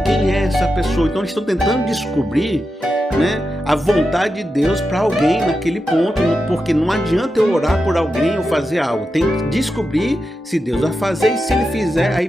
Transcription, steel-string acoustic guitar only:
0, 0, Header, 1, 2, 480
1, 0, Start_track
1, 0, Key_signature, 1, "major"
1, 0, Tempo, 762389
1, 31, Time_signature, 4, 2, 24, 8
1, 7673, End_track
2, 0, Start_track
2, 0, Title_t, "Steel-string acoustic guitar"
2, 0, Program_c, 0, 25
2, 40, Note_on_c, 0, 61, 91
2, 110, Note_off_c, 0, 61, 0
2, 110, Note_on_c, 0, 62, 91
2, 310, Note_off_c, 0, 62, 0
2, 334, Note_on_c, 0, 62, 73
2, 503, Note_off_c, 0, 62, 0
2, 521, Note_on_c, 0, 59, 75
2, 973, Note_off_c, 0, 59, 0
2, 1007, Note_on_c, 0, 62, 80
2, 1750, Note_off_c, 0, 62, 0
2, 1777, Note_on_c, 0, 62, 78
2, 1946, Note_off_c, 0, 62, 0
2, 1963, Note_on_c, 0, 59, 80
2, 2415, Note_off_c, 0, 59, 0
2, 2432, Note_on_c, 0, 59, 69
2, 2889, Note_off_c, 0, 59, 0
2, 2907, Note_on_c, 0, 59, 74
2, 3185, Note_off_c, 0, 59, 0
2, 3209, Note_on_c, 0, 62, 81
2, 3383, Note_off_c, 0, 62, 0
2, 3396, Note_on_c, 0, 64, 84
2, 3476, Note_off_c, 0, 64, 0
2, 3695, Note_on_c, 0, 59, 63
2, 3866, Note_off_c, 0, 59, 0
2, 3882, Note_on_c, 0, 60, 79
2, 4334, Note_off_c, 0, 60, 0
2, 4347, Note_on_c, 0, 57, 68
2, 4624, Note_off_c, 0, 57, 0
2, 4647, Note_on_c, 0, 59, 76
2, 4821, Note_off_c, 0, 59, 0
2, 4836, Note_on_c, 0, 60, 78
2, 5109, Note_off_c, 0, 60, 0
2, 5122, Note_on_c, 0, 60, 79
2, 5766, Note_off_c, 0, 60, 0
2, 5799, Note_on_c, 0, 57, 60
2, 6133, Note_off_c, 0, 57, 0
2, 6133, Note_on_c, 0, 55, 60
2, 6252, Note_off_c, 0, 55, 0
2, 7052, Note_on_c, 0, 64, 82
2, 7224, Note_off_c, 0, 64, 0
2, 7242, Note_on_c, 0, 61, 80
2, 7349, Note_off_c, 0, 61, 0
2, 7349, Note_on_c, 0, 62, 80
2, 7512, Note_off_c, 0, 62, 0
2, 7539, Note_on_c, 0, 60, 77
2, 7673, Note_off_c, 0, 60, 0
2, 7673, End_track
0, 0, End_of_file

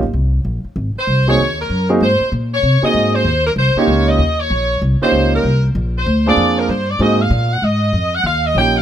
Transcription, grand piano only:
0, 0, Header, 1, 2, 480
1, 0, Start_track
1, 0, Tempo, 311850
1, 1174, Time_signature, 4, 2, 24, 8
1, 13573, End_track
2, 0, Start_track
2, 0, Title_t, "Grand piano"
2, 0, Program_c, 0, 0
2, 1960, Note_on_c, 0, 60, 62
2, 1963, Note_on_c, 0, 58, 59
2, 1967, Note_on_c, 0, 63, 58
2, 1971, Note_on_c, 0, 66, 56
2, 1980, Note_on_c, 0, 68, 69
2, 2118, Note_off_c, 0, 60, 0
2, 2119, Note_off_c, 0, 58, 0
2, 2121, Note_off_c, 0, 63, 0
2, 2123, Note_off_c, 0, 66, 0
2, 2127, Note_off_c, 0, 68, 0
2, 2912, Note_on_c, 0, 58, 71
2, 2915, Note_on_c, 0, 60, 63
2, 2919, Note_on_c, 0, 63, 64
2, 2923, Note_on_c, 0, 66, 66
2, 2924, Note_on_c, 0, 68, 76
2, 3073, Note_off_c, 0, 58, 0
2, 3074, Note_off_c, 0, 60, 0
2, 3076, Note_off_c, 0, 63, 0
2, 3079, Note_off_c, 0, 66, 0
2, 3079, Note_off_c, 0, 68, 0
2, 4342, Note_on_c, 0, 58, 57
2, 4346, Note_on_c, 0, 60, 48
2, 4349, Note_on_c, 0, 63, 48
2, 4354, Note_on_c, 0, 66, 49
2, 4360, Note_on_c, 0, 68, 62
2, 4970, Note_off_c, 0, 58, 0
2, 4972, Note_off_c, 0, 60, 0
2, 4974, Note_off_c, 0, 63, 0
2, 4976, Note_off_c, 0, 66, 0
2, 4979, Note_off_c, 0, 68, 0
2, 5803, Note_on_c, 0, 58, 77
2, 5807, Note_on_c, 0, 61, 68
2, 5811, Note_on_c, 0, 63, 67
2, 5820, Note_on_c, 0, 65, 77
2, 5823, Note_on_c, 0, 67, 89
2, 6420, Note_off_c, 0, 58, 0
2, 6422, Note_off_c, 0, 61, 0
2, 6424, Note_off_c, 0, 63, 0
2, 6429, Note_off_c, 0, 65, 0
2, 6430, Note_off_c, 0, 67, 0
2, 7720, Note_on_c, 0, 58, 67
2, 7726, Note_on_c, 0, 61, 61
2, 7728, Note_on_c, 0, 63, 63
2, 7732, Note_on_c, 0, 65, 60
2, 7738, Note_on_c, 0, 67, 73
2, 8339, Note_off_c, 0, 58, 0
2, 8342, Note_off_c, 0, 61, 0
2, 8343, Note_off_c, 0, 63, 0
2, 8345, Note_off_c, 0, 65, 0
2, 8348, Note_off_c, 0, 67, 0
2, 9638, Note_on_c, 0, 58, 68
2, 9648, Note_on_c, 0, 60, 57
2, 9654, Note_on_c, 0, 62, 58
2, 9654, Note_on_c, 0, 65, 67
2, 9657, Note_on_c, 0, 68, 70
2, 10258, Note_off_c, 0, 58, 0
2, 10263, Note_off_c, 0, 60, 0
2, 10266, Note_off_c, 0, 62, 0
2, 10266, Note_off_c, 0, 65, 0
2, 10268, Note_off_c, 0, 68, 0
2, 10771, Note_on_c, 0, 58, 61
2, 10776, Note_on_c, 0, 60, 56
2, 10780, Note_on_c, 0, 63, 58
2, 10786, Note_on_c, 0, 66, 57
2, 10790, Note_on_c, 0, 68, 65
2, 11045, Note_off_c, 0, 58, 0
2, 11048, Note_off_c, 0, 60, 0
2, 11050, Note_off_c, 0, 63, 0
2, 11053, Note_off_c, 0, 66, 0
2, 11055, Note_off_c, 0, 68, 0
2, 13178, Note_on_c, 0, 58, 52
2, 13181, Note_on_c, 0, 61, 48
2, 13186, Note_on_c, 0, 63, 43
2, 13193, Note_on_c, 0, 65, 45
2, 13195, Note_on_c, 0, 67, 57
2, 13450, Note_off_c, 0, 58, 0
2, 13451, Note_off_c, 0, 61, 0
2, 13454, Note_off_c, 0, 63, 0
2, 13457, Note_off_c, 0, 65, 0
2, 13458, Note_off_c, 0, 67, 0
2, 13573, End_track
0, 0, End_of_file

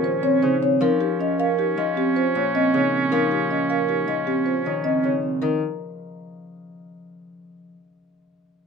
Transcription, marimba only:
0, 0, Header, 1, 2, 480
1, 0, Start_track
1, 0, Tempo, 384615
1, 1002, Time_signature, 6, 2, 24, 8
1, 10815, End_track
2, 0, Start_track
2, 0, Title_t, "Marimba"
2, 0, Program_c, 0, 12
2, 51, Note_on_c, 0, 72, 62
2, 288, Note_on_c, 0, 73, 74
2, 357, Note_off_c, 0, 72, 0
2, 531, Note_on_c, 0, 72, 61
2, 596, Note_off_c, 0, 73, 0
2, 780, Note_on_c, 0, 73, 64
2, 837, Note_off_c, 0, 72, 0
2, 1020, Note_on_c, 0, 70, 71
2, 1081, Note_off_c, 0, 73, 0
2, 1255, Note_on_c, 0, 67, 59
2, 1320, Note_off_c, 0, 70, 0
2, 1506, Note_on_c, 0, 75, 56
2, 1559, Note_off_c, 0, 67, 0
2, 1743, Note_on_c, 0, 77, 80
2, 1802, Note_off_c, 0, 75, 0
2, 1981, Note_on_c, 0, 67, 59
2, 2041, Note_off_c, 0, 77, 0
2, 2220, Note_on_c, 0, 75, 59
2, 2281, Note_off_c, 0, 67, 0
2, 2463, Note_on_c, 0, 67, 64
2, 2520, Note_off_c, 0, 75, 0
2, 2700, Note_on_c, 0, 72, 60
2, 2761, Note_off_c, 0, 67, 0
2, 2939, Note_on_c, 0, 73, 56
2, 3000, Note_off_c, 0, 72, 0
2, 3183, Note_on_c, 0, 75, 61
2, 3240, Note_off_c, 0, 73, 0
2, 3423, Note_on_c, 0, 73, 53
2, 3481, Note_off_c, 0, 75, 0
2, 3721, Note_off_c, 0, 73, 0
2, 3892, Note_on_c, 0, 70, 65
2, 4135, Note_on_c, 0, 67, 52
2, 4198, Note_off_c, 0, 70, 0
2, 4375, Note_on_c, 0, 75, 45
2, 4439, Note_off_c, 0, 67, 0
2, 4614, Note_on_c, 0, 77, 67
2, 4679, Note_off_c, 0, 75, 0
2, 4850, Note_on_c, 0, 67, 53
2, 4918, Note_off_c, 0, 77, 0
2, 5089, Note_on_c, 0, 75, 54
2, 5157, Note_off_c, 0, 67, 0
2, 5330, Note_on_c, 0, 67, 62
2, 5396, Note_off_c, 0, 75, 0
2, 5563, Note_on_c, 0, 72, 50
2, 5637, Note_off_c, 0, 67, 0
2, 5806, Note_on_c, 0, 73, 44
2, 5874, Note_off_c, 0, 72, 0
2, 6041, Note_on_c, 0, 75, 60
2, 6115, Note_off_c, 0, 73, 0
2, 6287, Note_on_c, 0, 73, 52
2, 6354, Note_off_c, 0, 75, 0
2, 6596, Note_off_c, 0, 73, 0
2, 6760, Note_on_c, 0, 70, 60
2, 6984, Note_off_c, 0, 70, 0
2, 10815, End_track
0, 0, End_of_file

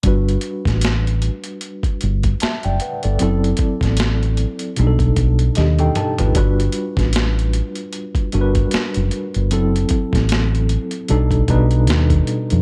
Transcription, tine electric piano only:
0, 0, Header, 1, 2, 480
1, 0, Start_track
1, 0, Key_signature, 1, "major"
1, 0, Tempo, 789474
1, 22, Time_signature, 4, 2, 24, 8
1, 7672, End_track
2, 0, Start_track
2, 0, Title_t, "Tine electric piano"
2, 0, Program_c, 0, 4
2, 20, Note_on_c, 0, 55, 57
2, 27, Note_on_c, 0, 62, 57
2, 36, Note_on_c, 0, 66, 53
2, 45, Note_on_c, 0, 71, 61
2, 124, Control_c, 0, 64, 127
2, 1449, Note_off_c, 0, 71, 0
2, 1471, Note_on_c, 0, 81, 51
2, 1474, Note_on_c, 0, 76, 42
2, 1598, Note_off_c, 0, 81, 0
2, 1600, Note_off_c, 0, 76, 0
2, 1608, Note_on_c, 0, 79, 55
2, 1613, Note_on_c, 0, 74, 48
2, 1701, Note_off_c, 0, 79, 0
2, 1703, Note_off_c, 0, 74, 0
2, 1709, Note_on_c, 0, 78, 52
2, 1713, Note_on_c, 0, 71, 46
2, 1837, Note_off_c, 0, 78, 0
2, 1840, Note_off_c, 0, 71, 0
2, 1847, Note_on_c, 0, 74, 64
2, 1850, Note_on_c, 0, 69, 51
2, 1917, Note_off_c, 0, 55, 0
2, 1921, Note_off_c, 0, 62, 0
2, 1925, Note_off_c, 0, 66, 0
2, 1937, Note_on_c, 0, 54, 60
2, 1946, Note_on_c, 0, 60, 61
2, 1950, Control_c, 0, 64, 0
2, 1954, Note_on_c, 0, 64, 58
2, 1955, Note_off_c, 0, 69, 0
2, 1962, Note_on_c, 0, 69, 68
2, 2042, Control_c, 0, 64, 127
2, 2072, Note_off_c, 0, 74, 0
2, 2881, Note_off_c, 0, 54, 0
2, 2885, Note_off_c, 0, 60, 0
2, 2889, Note_off_c, 0, 64, 0
2, 2893, Note_off_c, 0, 69, 0
2, 2897, Note_on_c, 0, 47, 66
2, 2904, Note_on_c, 0, 55, 55
2, 2909, Note_on_c, 0, 62, 63
2, 2911, Control_c, 0, 64, 0
2, 2917, Note_on_c, 0, 63, 58
2, 2922, Note_on_c, 0, 68, 49
2, 2958, Note_off_c, 0, 68, 0
2, 2961, Note_on_c, 0, 69, 68
2, 3028, Control_c, 0, 64, 127
2, 3376, Note_off_c, 0, 62, 0
2, 3380, Note_off_c, 0, 63, 0
2, 3387, Note_on_c, 0, 67, 48
2, 3387, Note_on_c, 0, 75, 53
2, 3392, Note_on_c, 0, 62, 46
2, 3403, Note_off_c, 0, 69, 0
2, 3513, Note_off_c, 0, 75, 0
2, 3516, Note_off_c, 0, 67, 0
2, 3519, Note_off_c, 0, 62, 0
2, 3527, Note_on_c, 0, 69, 58
2, 3528, Note_on_c, 0, 79, 61
2, 3531, Note_on_c, 0, 63, 48
2, 3619, Note_off_c, 0, 79, 0
2, 3629, Note_on_c, 0, 81, 65
2, 3752, Note_off_c, 0, 69, 0
2, 3754, Note_off_c, 0, 63, 0
2, 3767, Note_on_c, 0, 71, 63
2, 3770, Note_on_c, 0, 65, 54
2, 3841, Note_off_c, 0, 47, 0
2, 3844, Note_off_c, 0, 55, 0
2, 3849, Note_off_c, 0, 81, 0
2, 3862, Note_on_c, 0, 55, 64
2, 3867, Note_on_c, 0, 62, 62
2, 3868, Note_off_c, 0, 71, 0
2, 3871, Control_c, 0, 64, 0
2, 3871, Note_on_c, 0, 66, 57
2, 3875, Note_on_c, 0, 71, 73
2, 3986, Control_c, 0, 64, 127
2, 3994, Note_off_c, 0, 65, 0
2, 4758, Note_off_c, 0, 55, 0
2, 4760, Note_off_c, 0, 62, 0
2, 4762, Note_off_c, 0, 66, 0
2, 4764, Note_off_c, 0, 71, 0
2, 5063, Note_on_c, 0, 55, 68
2, 5068, Note_on_c, 0, 62, 63
2, 5072, Note_on_c, 0, 66, 62
2, 5075, Note_on_c, 0, 70, 59
2, 5114, Note_off_c, 0, 70, 0
2, 5114, Note_on_c, 0, 71, 78
2, 5734, Note_off_c, 0, 55, 0
2, 5737, Note_off_c, 0, 62, 0
2, 5739, Note_off_c, 0, 66, 0
2, 5760, Note_off_c, 0, 71, 0
2, 5784, Note_on_c, 0, 54, 67
2, 5788, Note_on_c, 0, 60, 65
2, 5790, Control_c, 0, 64, 0
2, 5791, Note_on_c, 0, 64, 58
2, 5795, Note_on_c, 0, 69, 76
2, 5909, Control_c, 0, 64, 127
2, 6679, Note_off_c, 0, 54, 0
2, 6680, Note_off_c, 0, 60, 0
2, 6682, Note_off_c, 0, 64, 0
2, 6684, Note_off_c, 0, 69, 0
2, 6743, Note_on_c, 0, 47, 75
2, 6746, Note_on_c, 0, 55, 70
2, 6749, Note_on_c, 0, 62, 68
2, 6750, Control_c, 0, 64, 0
2, 6752, Note_on_c, 0, 63, 64
2, 6755, Note_on_c, 0, 69, 75
2, 6847, Control_c, 0, 64, 127
2, 6966, Note_off_c, 0, 47, 0
2, 6968, Note_off_c, 0, 55, 0
2, 6969, Note_off_c, 0, 62, 0
2, 6971, Note_off_c, 0, 63, 0
2, 6972, Note_off_c, 0, 69, 0
2, 6984, Note_on_c, 0, 47, 73
2, 6987, Note_on_c, 0, 55, 66
2, 6990, Note_on_c, 0, 62, 62
2, 6993, Note_on_c, 0, 63, 75
2, 6996, Note_on_c, 0, 71, 83
2, 7655, Note_off_c, 0, 47, 0
2, 7656, Note_off_c, 0, 55, 0
2, 7658, Note_off_c, 0, 62, 0
2, 7659, Note_off_c, 0, 63, 0
2, 7661, Note_off_c, 0, 71, 0
2, 7672, End_track
0, 0, End_of_file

